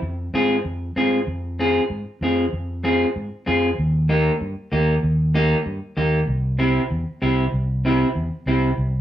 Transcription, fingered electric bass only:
0.02 F2
0.34 G#2
0.65 F2
0.96 G#2
1.27 F2
1.90 G#2
2.21 F2
2.53 F2
3.16 G#2
3.47 F2
3.78 D#2
4.41 G2
4.72 D#2
5.03 D#2
5.66 G2
5.97 D#2
6.27 C2
6.91 E2
7.22 C2
7.53 C2
8.16 E2
8.46 C2
8.78 C2

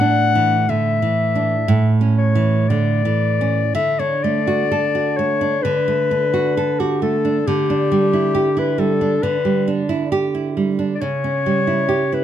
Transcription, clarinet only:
Already playing: F#5
0.70 E5
2.18 C#5
2.70 D5
3.75 E5
4.00 C#5
4.24 D5
5.17 C#5
5.62 B4
6.80 G4
7.02 A4
7.47 G4
8.59 B4
8.80 A4
9.23 B4
10.95 D5
11.01 C#5
12.14 B4

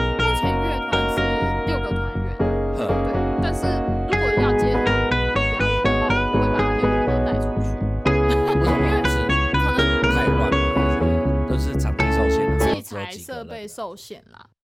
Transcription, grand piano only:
Already playing: B2 B3 C#4 D#4 F#4 G#4
0.43 A#3 C#4 D#4 F#4
0.92 A#3 C#4 D#4 F#4
1.16 A#3 C#4 D#4 F#4
2.39 A#3 C#4 D#4 G#4
2.89 A#3 C#4 D#4 G#4
3.13 A#3 C#4 D#4 F#4
3.63 A#3 C#4 D#4 F#4
4.37 G#2 B3 D#4 F#4 G#4 B4
4.73 B3 D#4 F#4 G#4 B4
5.84 B3 D#4 F#4 G#4 C#5
6.33 G#2 B3 D#4 F#4 G#4 C#5
6.82 B3 D#4 F#4 G#4 B4
7.07 B3 D#4 F#4 G#4 C#5
8.05 C#3 B3 C#4 E4 G#4 B4
8.66 B3 C#4 E4 G#4 B4
9.77 B3 C#4 E4 G#4 A#4
10.02 C#3
10.26 B3 C#4 E4 G#4 A#4
10.34 B4
10.75 B3 C#4 E4 G#4 B4
11.00 B3 C#4 E4 G#4 C#5
11.99 C#3 A3 C#4 E4 A4 G#5
12.60 A3 C#4 E4 A4 G#5

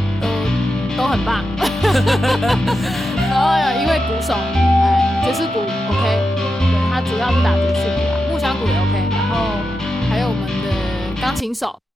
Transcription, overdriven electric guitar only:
Already playing: G2 E3
0.22 G2 D3
0.44 G2 D3
0.89 G2 D3
1.12 G2 E3
1.57 G2 D3
1.80 G2 D3
2.26 G2 D3
2.49 G2 E3
2.93 G2 D3
3.16 C3 G3
3.63 C3 G3
3.85 C3 A3
4.30 C3 G3
4.53 C3 G3
4.99 C3 G3
5.21 C3 A3
5.68 C3 G3
5.91 C3 G3
6.37 C3 G3
6.60 C3 A3
7.05 C3 G3
7.28 C3 G3
7.75 C3 G3
7.97 C3 A3
8.42 C3 G3
8.65 G2 D3
9.11 G2 D3
9.33 G2 E3
9.79 G2 D3
10.01 G2 D3
10.48 G2 D3
10.70 G2 E3
11.16 G2 D3

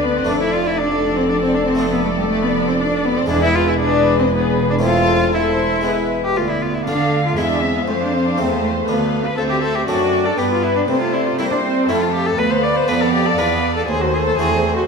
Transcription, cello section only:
Already playing: D3
0.29 F2
3.30 E2
6.36 D2
6.87 D3
7.37 E2
7.87 F2
8.37 E2
8.87 D2
9.37 D2
9.88 F#2
10.38 G2
10.88 C3
11.38 C4
11.88 F2
12.38 D2
12.88 F2
13.38 E2
13.88 D#2
14.38 E2

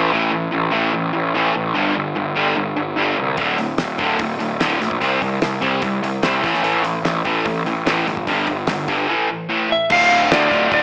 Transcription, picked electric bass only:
0.14 A1
0.53 A1
0.74 A1
0.94 A1
1.15 A1
1.35 A1
1.56 A1
1.76 G1
1.97 G1
2.17 G1
2.36 G1
2.57 G1
2.77 G1
2.98 G1
3.18 C2
3.38 D1
3.80 D1
3.99 D1
4.20 D1
4.39 D1
4.60 D1
4.81 A#1
5.02 C2
5.22 C2
5.41 C2
5.63 C2
5.82 C2
6.02 C2
6.23 C2
6.44 A1
6.63 A1
7.03 A1
7.26 A1
7.46 A1
7.65 A1
7.86 A1
8.06 G1
8.27 G1
8.48 G1
8.68 G1
8.89 G1
9.91 D1
10.11 D1
10.31 D2
10.52 D1
10.72 D1

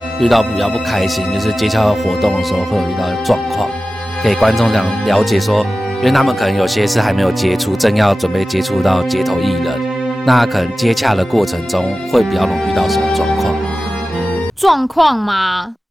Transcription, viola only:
Already playing: C4
3.69 C4
5.63 B3
6.64 B3
7.70 C4
12.17 G3
12.40 A#3
12.66 G3
12.90 A#3
13.13 G3
13.38 A#3
13.62 G3
13.86 A#3
14.11 F3
14.35 G#3

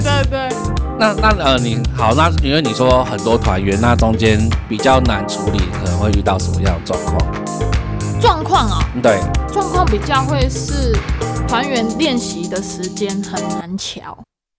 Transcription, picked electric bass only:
Already playing: G#1
0.64 F1
0.77 C2
1.18 C2
1.58 C3
1.72 C3
1.99 F2
2.38 C2
2.91 F1
3.32 F1
3.72 F2
3.86 F2
4.26 F1
4.93 D#2
5.06 F1
5.47 F1
5.86 F2
6.00 F2
6.40 F1
6.94 muted picked electric bass stroke
7.07 D#2
7.20 G#1
7.61 G#1
8.01 G#2
8.15 G#2
8.54 G#1
9.22 F1
9.35 C2
9.75 C2
10.15 C3
10.29 C3
10.68 C2
11.22 A#2
11.36 A#1

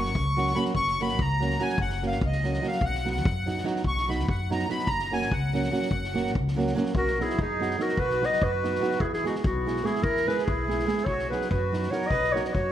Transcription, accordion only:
Already playing: C#6
0.55 B5
0.76 C#6
1.02 B5
1.21 A#5
1.62 G#5
1.81 F#5
2.07 F5
2.26 D#5
2.67 F5
2.85 F#5
3.11 F#5
3.88 C#6
4.09 B5
4.30 F#5
4.52 A#5
4.71 B5
4.87 A#5
5.13 G#5
5.32 F#5
6.97 F#4
7.21 E4
7.40 D#4
7.81 F#4
8.00 F#4
8.24 B4
8.43 F#4
8.99 E4
9.08 E4
9.28 D#4
9.47 B3
9.85 E4
10.03 E4
10.31 G#4
10.48 E4
11.08 F#4
11.33 G#4
11.54 F#4
11.93 A#4
12.10 B4
12.35 A#4
12.49 B4
12.55 F#4

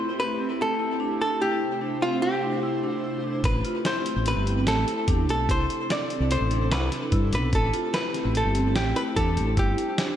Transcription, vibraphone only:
0.39 C4
0.79 E4
1.00 D4
1.41 E4
1.81 D4
2.02 C4
2.43 D4
2.63 E4
2.84 D4
3.04 E4
3.24 D4
3.65 F4
3.85 E4
4.46 C4
4.88 E4
5.08 D4
5.49 E4
5.90 D4
6.10 C4
6.52 D4
6.72 E4
6.93 D4
7.13 E4
7.33 D4
7.74 F4
7.93 E4
8.55 C4
8.96 E4
9.17 D4
9.58 E4
9.98 D4

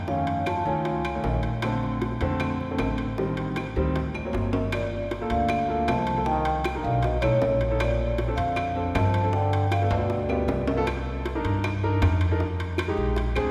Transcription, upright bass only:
Already playing: F2
0.66 C#2
1.24 A#1
2.21 F2
2.79 A1
3.76 D2
4.34 G1
5.30 D2
5.88 C2
6.84 B1
7.23 B1
7.42 A#1
8.37 F2
8.95 G2
9.90 D2
10.48 C2
11.44 G2
12.02 F2
12.97 A#1
13.36 D2

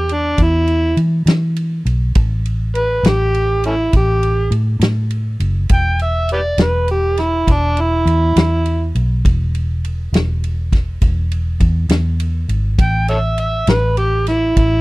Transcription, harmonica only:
Already playing: G4
0.13 D4
0.43 E4
2.77 B4
3.09 G4
3.66 A3 C#4 E4
3.96 G4
5.74 G5
6.02 E5
6.33 G4 B4 D5
6.63 B4
6.91 G4
7.20 E4
7.52 D4
7.80 E4
12.81 G5
13.09 A4 C#5 E5
13.40 E5
13.69 B4
13.98 G4
14.28 E4
14.58 E4

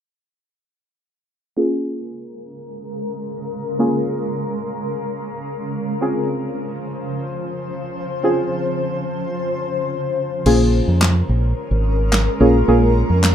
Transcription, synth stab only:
1.57 A#3 C#4 F4 G#4
3.79 A#3 C#4 F4 G#4
6.01 C4 C#4 F4 G#4
8.23 C4 C#4 F4 G#4
10.46 A#3 C#4 F4 G#4
12.40 A#3 C#4 F4 G#4
12.68 A#3 C#4 F4 G#4

